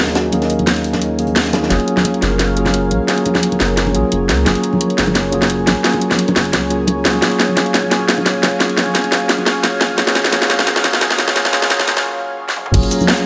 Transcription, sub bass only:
1.70 F#1
2.22 F#1
2.91 A#1
3.60 F#1
3.95 A#1
4.12 F#1
4.29 C#2
4.46 F#1
4.98 F#1
5.67 A#1
6.36 F#1
6.53 C#2
7.05 C#2
7.22 D#1
7.74 D#1
8.43 F#1
9.12 D#1
9.46 F#1
9.63 D#1
9.81 A#1
9.98 D#1
10.50 D#1
11.19 F#1
11.88 D#1
12.74 F#1

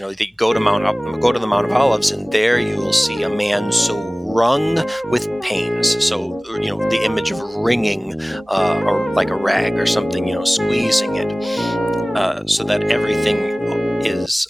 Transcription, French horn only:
0.75 C4
1.25 C4
1.76 C#4
2.26 C#4
2.78 C4
3.27 C4
3.77 C#4
4.27 C#4
4.77 C4
5.28 C4
5.79 C#4
6.29 C#4
6.80 C4
7.30 C4
7.80 C4
8.30 C4
8.55 C4
9.56 C#4
10.57 C4
11.58 C#4
12.59 C4
13.59 C#4

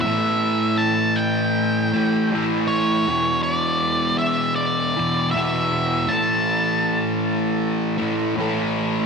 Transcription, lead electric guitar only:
0.01 E5
0.78 A5
1.16 G5
2.68 C#5
3.43 C#5
3.54 D5
4.19 E5
4.56 D5
5.31 E5
6.09 A5

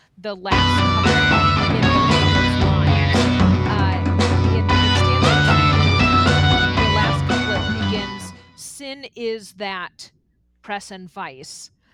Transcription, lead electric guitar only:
0.52 B4
0.78 D5
1.03 F#5
1.32 E5
1.57 D5
1.83 C#5
2.10 B4
4.69 B4
4.95 D5
5.22 F#5
5.48 E5
5.72 D5
6.00 E5
6.26 F#5
6.78 B4
7.04 D5
7.30 F#5
7.83 B4

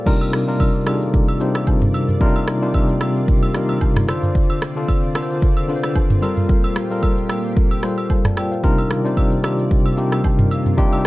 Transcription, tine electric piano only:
Already playing: A4 D5
0.06 C3 G3 D4 D#4 F4 A#4
0.47 C3 G3 D4 D#4 F4 A#4
0.86 C3 G3 D4 D#4 F4 G#4
0.94 A4
1.40 C3 G3 D4 D#4 F4 C5
2.20 C3 G3 D4 D#4 F4 A#4
2.62 C3 G3 D4 D#4 F4 G4
3.54 C3 G3 D4 D#4 F4 A#4
4.08 D3 D4 F4 C5
4.76 D3 D4 F4 A4
5.15 D3 D4 F4 A#4
5.22 C5
5.68 D3 D4 F4 B4
5.76 C5
6.22 G3 F4 A4 A#4
6.90 G3 F4 A4 A#4
7.83 G3 F4 A4 C5
8.25 D5 A5
8.37 D5 G5
8.52 C5 F5
8.63 C3 G3 D4 D#4 F4 A#4
9.04 C3 G3 D4 D#4 F4 C5
9.43 C3 G3 D4 D#4 F4 G4
9.97 C3 G3 D4 D#4 F4 G4
10.77 C3 G3 D4 D#4 F4 G4

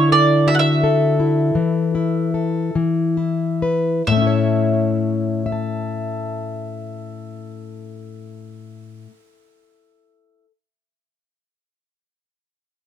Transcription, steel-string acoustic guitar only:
Already playing: D3 E4 A4
0.12 A4
0.47 F#4
0.84 A4
1.20 E4
1.55 E3
1.95 E4
2.34 A4
2.75 E3
3.17 E4
3.62 B4
4.07 A2
4.12 A3
4.17 C#4
4.22 E4
4.27 C#5
5.46 E5
5.52 A5

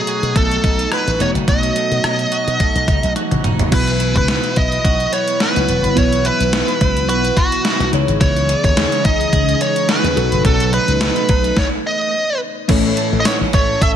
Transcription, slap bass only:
0.23 B2
0.36 B1
0.64 B1
1.07 A1
1.20 E1
1.35 F#1
1.48 B1
1.91 B2
2.04 B2
2.47 B2
2.75 B1
2.88 C#2
3.03 B1
3.31 A1
3.44 E1
3.60 F#1
3.72 B1
4.15 C#2
4.57 B1
4.85 B1
5.56 C#2
5.69 E1
5.84 F#1
5.97 B1
6.40 B1
6.81 C#2
7.08 B1
7.80 B1
7.93 C#2
8.08 G#1
8.21 C#2
8.64 D#2
9.05 C#2
9.33 C#2
10.04 D#2
10.16 B1
10.32 F#1
10.45 B1
10.88 C#2
11.29 B1
12.69 A1
13.12 A1
13.41 A1
13.54 A2

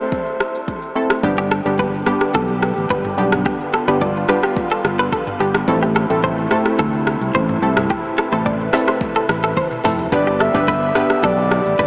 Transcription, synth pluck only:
Already playing: A3 C4 E4 A4
0.95 A3 C4 E4 A4
1.23 G3 B3 D4 G4
1.65 G3 B3 D4 G4
2.06 G3 B3 D4 G4
3.18 G3 B3 D4 G4
3.88 G3 B3 D4 G4
4.29 G3 B3 D4 G4
5.40 G3 B3 D4 G4
5.68 A3 C4 E4 A4
6.10 A3 C4 E4 A4
6.51 A3 C4 E4 A4
7.62 A3 C4 E4 A4
8.32 A3 C4 E4 A4
8.73 A3 C4 E4 A4
9.84 A3 C4 E4 A4
10.12 B3 D4 G4 B4
10.54 B3 D4 G4 B4
10.95 B3 D4 G4 B4

